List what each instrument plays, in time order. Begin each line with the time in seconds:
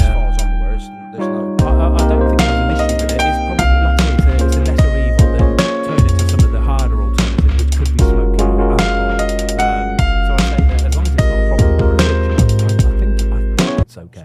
Already playing: tine electric piano G3 D#4 F4 C#5, grand piano G5
0.00 808-style bass D#1, closed hi-hat
0.39 closed hi-hat
1.18 tine electric piano G3 D#4 F4 C#5
1.58 808-style bass C2, tine electric piano A#3 C4 D#4 G4 C5, kick, closed hi-hat
1.98 tine electric piano A#3 C4 D#4 G4 A#4, closed hi-hat
2.18 tine electric piano A#3 C4 C#4 G4 C5
2.26 tine electric piano D#4
2.39 grand piano F5, snare, closed hi-hat
2.79 grand piano D#5, closed hi-hat
2.89 closed hi-hat
2.99 closed hi-hat
3.09 closed hi-hat
3.19 grand piano G5, closed hi-hat
3.59 808-style bass C2, grand piano F5, kick, closed hi-hat
3.99 snare, closed hi-hat
4.19 808-style bass C#2, kick
4.38 tine electric piano A#3 C#4 F4 G#4 C5, closed hi-hat
4.52 closed hi-hat
4.66 closed hi-hat
4.78 808-style bass A#1, grand piano D#5, kick, closed hi-hat
5.18 808-style bass A#1, tine electric piano A#3 C#4 F4 G#4 C5, kick, closed hi-hat
5.38 tine electric piano A#3 C#4 F4 G#4 C#5, kick
5.58 grand piano C#5, snare, closed hi-hat
5.98 808-style bass F2, kick, closed hi-hat
6.09 closed hi-hat
6.19 closed hi-hat
6.29 closed hi-hat
6.39 808-style bass A#1, kick, closed hi-hat
6.79 closed hi-hat
7.18 snare, closed hi-hat
7.38 808-style bass C#2, kick
7.59 closed hi-hat
7.72 closed hi-hat
7.86 closed hi-hat
7.98 808-style bass F#1, tine electric piano G#3 C#4 F4 F#4 A#4, kick, closed hi-hat
8.38 tine electric piano G#3 C#4 F4 F#4 G#4, closed hi-hat
8.58 tine electric piano G#3 C#4 F4 F#4 A#4
8.79 grand piano F5, snare, closed hi-hat
9.19 grand piano D#5, closed hi-hat
9.29 closed hi-hat
9.39 closed hi-hat
9.49 closed hi-hat
9.59 grand piano F#5, closed hi-hat
9.99 808-style bass F#1, grand piano F5, kick, closed hi-hat
10.38 808-style bass A#1, snare, closed hi-hat
10.58 808-style bass C#2, kick
10.79 closed hi-hat
10.92 closed hi-hat
11.05 closed hi-hat
11.18 808-style bass G#1, tine electric piano G#3 C4 F4 G4 A#4, grand piano D#5, kick, closed hi-hat
11.58 808-style bass D#2, tine electric piano G#3 C4 F4 G4 A#4, kick, closed hi-hat
11.78 tine electric piano G#3 C4 F4 G4 A#4, kick
11.99 grand piano C5, snare, closed hi-hat
12.38 808-style bass G#2, kick, closed hi-hat
12.49 closed hi-hat
12.59 closed hi-hat
12.69 closed hi-hat
12.79 808-style bass G#1, kick, closed hi-hat
13.19 closed hi-hat
13.58 tine electric piano B3 C#4 E4 G#4 C5, snare, closed hi-hat
13.67 tine electric piano C#5
13.78 808-style bass C#2, kick